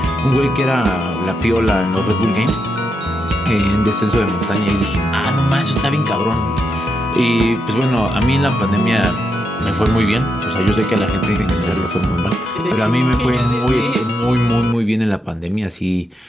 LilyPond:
<<
  \new Staff \with { instrumentName = "Glockenspiel" } { \time 6/8 \key e \lydian \tempo 4. = 73 dis'''2 r4 | r8 cis'''4 e'''8 fis'''8 e'''8 | e'''4 cis'''8 cis'''4 r8 | r8 dis'''4 cis'''8 b''4 |
dis'''2 r4 | r8 cis'''4 e'''8 fis'''8 e'''8 | dis'''4 fis'''8 e'''4 r8 | \key e \major r8 dis'''4 cis'''8 b''8 dis'''8 |
cis'''8 e'''4 e'''4 r8 | }
  \new Staff \with { instrumentName = "Clean electric guitar" } { \time 6/8 \key e \lydian cis''16 dis''16 b'8 dis''16 cis''16 gis'16 b'8 cis''16 dis''16 e''16 | ais'8 cis''16 ais'16 cis''8 ais'16 cis''16 ais'16 cis''8 b'16 | cis''16 dis''16 cis''8 dis''16 cis''16 gis'16 ais'8 cis''16 dis''16 e''16 | gis'8 cis''16 b'16 dis''8 b'16 dis''16 b'16 cis''8 b'16 |
cis''16 dis''16 b'8 dis''16 cis''16 gis'16 b'8 cis''16 dis''16 e''16 | ais'8 dis''16 cis''16 e''8 cis''16 e''16 b'16 cis''8 b'16 | cis''16 dis''16 b'8 dis''16 cis''16 gis'16 b'8 cis''16 dis''16 e''16 | \key e \major b'16 cis''8 dis''16 cis''16 b'16 cis''16 b'8 cis''16 b'16 cis''16 |
b'8 gis'8 b'8 gis'16 cis''16 a'16 b'16 cis''16 b'16 | }
  \new Staff \with { instrumentName = "Overdriven electric guitar" } { \time 6/8 \key e \lydian <e gis b e'>8 <gis b e'>8 <e gis b e'>8 <gis b e'>8 <e gis b e'>8 <gis b e'>8 | <fis, cis e ais e'>8 <e ais e'>8 <cis e ais e'>8 <e ais e'>8 <cis e ais e'>8 <e ais e'>8 | <fis, cis e ais e'>8 <e ais e'>8 <cis e ais e'>8 <e ais e'>8 <cis e ais e'>8 <e ais e'>8 | <e gis b e'>8 <gis b e'>8 <e gis b e'>8 <gis b e'>8 <e gis b e'>8 <gis b e'>8 |
<e gis b e'>8 <gis b e'>8 <e gis b e'>8 <gis b e'>8 <e gis b e'>8 <gis b e'>8 | <fis, cis e ais e'>8 <e ais e'>8 <cis e ais e'>8 <e ais e'>8 <cis e ais e'>8 <e ais e'>8 | <e gis b e'>8 <gis b e'>8 <e gis b e'>8 <gis b e'>8 <e gis b e'>8 <gis b e'>8 | \key e \major r2. |
r2. | }
  \new Staff \with { instrumentName = "Clean electric guitar" } { \clef bass \time 6/8 \key e \lydian << { gis'8 b2~ b8 | e'8 ais4 cis'4. | e'8 ais4 b16 cis'4~ cis'16 | <e b gis'>8 b2~ b8 |
gis'8 b2~ b8 | e'8 ais4 b16 cis'4~ cis'16 | gis'8 b2~ b8 | \key e \major r8 dis'4 gis'4. |
r8 cis'2~ cis'8 | } \\ { e,4 e4 b,4 | fis,4 fis4 cis4 | fis,4 fis4 cis4 | e,2 b,4 |
e,4 e4 b,4 | fis,4 fis4 cis4 | e,4 e4 b,4 | e,4 e4 b,4 |
cis4 e8 e8 dis8 cis8 | } >> }
  \new Staff \with { instrumentName = "Picked electric bass" } { \clef bass \time 6/8 \key e \lydian dis,8 b,,8 r4. e,8 | fis,8 ais,16 fis,16 fis16 ais,8 ais,8 r16 e,8~ | e,8 cis,8 r4. cis,8 | e,8 gis,16 e,16 e16 gis,8 gis,8 r16 dis,8~ |
dis,8 b,,8 r4. b,,8 | fis,8 ais,16 fis,16 fis16 ais,8 ais,8 r16 e,8 | e,8 b,,8 r4. b,,8 | \key e \major e,16 e,8 r16 b,,8 r8 e16 r16 e8 |
cis,16 cis,8 r16 cis8 r8 b,,4 | }
  \new DrumStaff \with { instrumentName = "Drums" } \drummode { \time 6/8 <hh bd>8 hh8 hh8 <hh bd sn>8 hh8 hh8 | <hh bd>8 hh8 hh8 <hh bd sn>8 hh8 hh8 | <hh bd>8 hh8 hh8 <bd sn>16 sn16 sn16 sn16 sn16 sn16 | <hh bd>8 hh8 hh8 <hh bd sn>8 hh8 hh8 |
<hh bd>8 hh8 hh8 <hh bd sn>8 hh8 hh8 | <hh bd>8 hh8 hh8 <hh bd sn>8 hh8 hh8 | <hh bd>8 hh8 hh8 <bd tommh>16 sn16 sn16 bd16 sn16 bd16 | <cymc bd>8 hh8 <hh bd>8 <hh sn>8 hh8 hh8 |
<hh bd>8 hh8 <hh bd>8 <hh sn>8 hh8 hh8 | }
>>